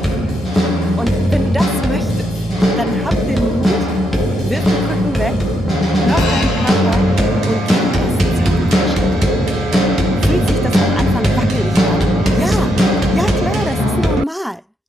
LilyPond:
<<
  \new Staff \with { instrumentName = "Fingered electric bass" } { \clef bass \time 4/4 \key e \mixolydian \tempo 4 = 118 d,4 e,4 fis,4 d,8 r8 | a,,4 b,,4 cis,4 d,4 | g,,4 a,,4 b,,4 dis,4 | e,8 r8 fis,4 gis,4 b,4 |
e,4 d,4 cis,4 b,,8 r8 | gis,,8 r8 fis,,4 gis,,4 a,,4 | b,,4 c,4 cis,4 d,4 | }
  \new DrumStaff \with { instrumentName = "Drums" } \drummode { \time 4/4 <hho bd>8 hho16 sn16 <hho sn>8 hho8 <hho bd>8 <hho bd>8 <hho sn>8 <hho bd>8 | hho8 hho16 sn16 <hho sn>8 hho8 <hho bd>8 <hho bd>8 <hho sn>8 hho8 | <hho bd>8 hho16 sn16 <hho sn>8 hho8 <hho bd>8 <hho bd>8 sn16 sn16 sn16 sn16 | <cymc bd>8 <bd cymr>8 <cymr sn>8 <bd cymr>8 <bd cymr>8 cymr8 <cymr sn>8 <bd cymr>8 |
<bd cymr>8 <bd cymr>8 <cymr sn>8 <bd cymr>8 <bd cymr>8 cymr8 <cymr sn>8 <bd cymr>8 | <bd cymr>8 <bd cymr>8 <cymr sn>8 <bd cymr>8 <bd cymr>8 cymr8 <cymr sn>8 <bd cymr>8 | <bd cymr>8 <bd cymr>8 <cymr sn>8 <bd cymr>8 <bd cymr>8 cymr8 tommh8 bd16 tomfh16 | }
>>